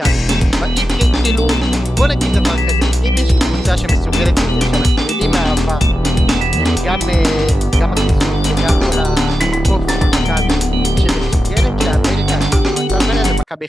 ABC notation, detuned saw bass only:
X:1
M:4/4
L:1/16
Q:1/4=125
K:Em
V:1 name="Detuned saw bass" clef=bass
E,,,8 B,,,8- | B,,,12- B,,,2 D,,,2 | E,,,8 z3 E,,,4- E,,, | E,,,6 E,,2 E,,,2 G,,,6 |
G,,,8 D,,,8- | D,,,12- D,,,2 D,,,2 | G,,,8 z3 G,,,4- G,,, |]